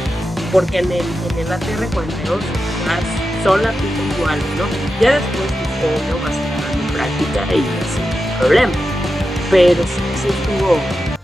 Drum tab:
CC |--------|--------|xxxxxxxx|xxxxxxxx|
HH |oooooooo|oooo----|--------|--------|
SD |--o---o-|--o-oooo|--o---o-|--o---o-|
BD |o---oo--|o---o---|o--oo--o|o--oo--o|

CC |xxxxxxxx|xxxxxxxx|xxxxxxxx|xxxxxxxx|
HH |--------|--------|--------|--------|
SD |--o---o-|--o---o-|--o---o-|--o---o-|
BD |o--oo--o|o--oo--o|o--oo--o|o--oo--o|

CC |xxxxxxxx|
HH |--------|
SD |--o---o-|
BD |o--oo--o|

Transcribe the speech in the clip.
Porque en el, en el ATR 42 vas sola tú con tu alma, ¿no? Ya después, pues, obvio, vas agarrando práctica y sin problema. Pero sí, sí estuvo,